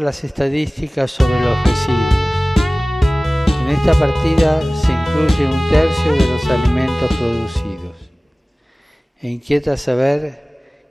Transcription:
1.20 F#1 F#4, kick, closed hi-hat
1.43 F#1 A4
1.65 F#1 G#4 A4, kick, snare, closed hi-hat
1.88 F#1 F#4 A4
2.10 F#1 A4, kick, closed hi-hat
2.33 F#1 A4
2.56 F#1 F#4 G#4, kick, snare, closed hi-hat
2.79 B1 F#4
3.02 C#2 E4 G#4, kick, closed hi-hat
3.24 C#2 B4, open hi-hat
3.47 C#2 F#4 A4, kick, snare, closed hi-hat
3.69 C#2 G#4, open hi-hat
3.92 C#2 B4, kick, closed hi-hat
4.15 C#2 B4, open hi-hat
4.38 C#2 A4, kick, snare, closed hi-hat
4.61 D2 G#4, open hi-hat
4.83 E2 E4 G#4, kick, closed hi-hat
5.06 E2 B4, open hi-hat
5.28 E2 G#4 A4, kick, snare, closed hi-hat
5.51 E2 G#4, open hi-hat
5.74 E2 B4, kick, closed hi-hat
5.97 E2 B4, open hi-hat
6.10 B4
6.19 E2 G#4, kick, snare, closed hi-hat
6.42 D2 F#4 A4, open hi-hat
6.65 E2 G#4, kick, closed hi-hat
6.87 E2 B4, open hi-hat
7.10 E2 A4, kick, snare, closed hi-hat
7.33 E2 G#4, open hi-hat
7.55 E2 B4, kick, closed hi-hat
7.78 E2 B4, open hi-hat
8.00 E2 A4, kick, snare
8.12 high tom
8.23 D2 G#4, mid tom
8.34 floor tom

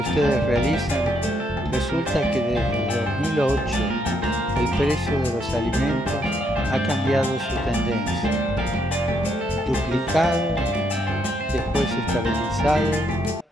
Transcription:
Already playing: A#2 D4 A#4
0.05 F2 A#3 F5 A5, low conga, low agogo, maracas
0.22 D2 A#4 C5 D5 G5, high conga, low agogo
0.31 maracas
0.39 F3
0.49 G1
0.55 A#1 A#4 D5 F5, low conga, low agogo
0.63 F2, maracas
0.72 F1 F3 G4 C5 E5, high conga
0.89 F4 A#4 D5, low agogo, maracas
1.06 A3 G4, low conga, low agogo
1.16 D5
1.23 A4 C5, muted nylon-string guitar stroke, high conga, maracas
1.39 C3 A4, low conga
1.49 F1
1.57 low conga, low agogo
1.66 D2
1.72 C2 G4 C5, muted nylon-string guitar stroke, high conga, low agogo, maracas
1.89 C3 C4 A#4
2.06 G2 G3 C5 D5 F5, low conga, low agogo, maracas
2.22 E2 C5 D5, high conga, low agogo
2.32 maracas
2.41 C3
2.50 A1
2.55 C2 C5 D5 F5, low conga, low agogo
2.67 G2
2.72 C3 D5, high conga
2.88 C4 E5 G5, low agogo, maracas
3.06 G3 C5, low conga, low agogo
3.23 C5 G5, high conga, maracas
3.39 C3 C5, low conga
3.48 C2, maracas
3.57 low conga, low agogo
3.65 A1
3.72 A#1 A#2 D5 F5 A5, high conga, low agogo, maracas
3.89 A#2 D4 A#4, low conga
4.05 F2 A#3 E5 G5, low conga, low agogo, maracas
4.22 D2 A#4 C5 F5 A#5, high conga, low agogo, maracas
4.32 maracas
4.38 F3
4.48 G1, low conga, maracas
4.56 A#1 A#4, low conga, low agogo, maracas
4.66 F2, maracas
4.72 F1 F3 G4 A5 C6, high conga, low conga, maracas
4.83 maracas
4.90 C4 F4, low conga, low agogo, maracas
5.00 low conga
5.06 A3 G4, low conga, low agogo
5.23 F3, high conga, maracas
5.39 E3 A4, low conga, maracas
5.48 F1, maracas
5.55 D3, low conga, low agogo
5.65 A#1
5.73 C2 C3 G4 C5, high conga, low agogo, maracas
5.89 C3 C4 A#4
6.06 G2 G3 C5 D5 F5, low conga, low agogo, maracas
6.22 E2 C5 D5 F5, high conga, low agogo
6.32 maracas
6.41 C3 D5 F5
6.49 A1
6.56 C2 C5 E5 G5, low conga, low agogo
6.65 G2, maracas
6.73 C3 C5 D5 G5, high conga
6.89 C4 F5 A5, low agogo, maracas
7.05 G3 C5, low conga, low agogo
7.23 C5 G5, high conga, maracas
7.39 C3 C5 F5 A5, low conga
7.49 C2, maracas
7.56 F5 A#5, low conga, low agogo
7.67 A1
7.73 A#1 A#2 D5, high conga, low agogo, maracas
7.90 A#2 D4 A#4
8.06 F2 F5 A5, low conga, low agogo, maracas
8.23 D2 A#4 C5 D5 G5, high conga, low agogo
8.32 maracas
8.41 F3
8.48 G1
8.57 A#1 A#4 C5 F5, low conga, low agogo
8.67 G1, maracas
8.72 F1 G4, muted nylon-string guitar stroke, high conga
8.91 C4 F4 A#4 D5, low agogo, maracas
9.07 A3 G4, low conga, low agogo
9.23 A4 C5, high conga, maracas
9.40 C3 A4, low conga
9.49 F1, maracas
9.58 low agogo
9.66 D2
9.73 C2 C3 G4 C5, high conga, low agogo, maracas
9.91 C3 C4 A#4
10.07 G2 G3 C5 D5 F5, low conga, low agogo, maracas
10.23 E2 C5 D5, high conga, low agogo
10.32 maracas
10.40 C3
10.49 A1
10.57 C2 C5 D5 F5, low conga, low agogo
10.66 G2, maracas
10.74 C3 D5, high conga
10.91 C4 E5 G5, low agogo, maracas
11.07 C5, muted nylon-string guitar stroke, low conga, low agogo
11.24 C5 G5, high conga, maracas
11.41 C3 C5, low conga
11.49 C2, maracas
11.58 low conga, low agogo
11.66 A1
11.74 A#1 A#2 D5 F5 A5, high conga, low agogo, maracas
11.91 A#2 D4 A#4, low conga
12.07 F2 A#3 E5 G5, low conga, low agogo, maracas
12.18 low conga
12.24 D2 C3 C5 F5 A#5, high conga, low agogo
12.34 maracas
12.41 D3, maracas
12.50 G1, low conga
12.57 A#1 E3 A#4, low conga, low agogo
12.65 G1, maracas
12.69 F1, low conga
12.75 F3 G4 A5 C6, high conga, low conga, maracas
12.85 low conga, maracas
12.91 C4 F4, low agogo, maracas
13.01 low conga
13.07 A3 G4, low conga, low agogo, maracas
13.17 low conga
13.25 A4, high conga, maracas
13.33 low conga

